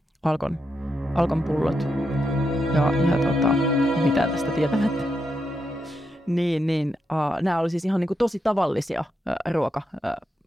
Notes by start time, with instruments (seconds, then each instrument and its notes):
0.33 cello section C#2, ambient pad C#3
0.48 ambient pad C#4 E4
0.93 ambient pad B4
1.61 ambient pad D#5
3.73 cello section C#2
3.99 ambient pad C#5
4.39 ambient pad F#4
4.67 ambient pad A4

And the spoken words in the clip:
alkon, alkon pullot. Ja, ja tota, mitä tästä tietämättä. niin, niin uh, nämä oli siis ihan niin kuin tosi tavallisia uh, ruoka, uh,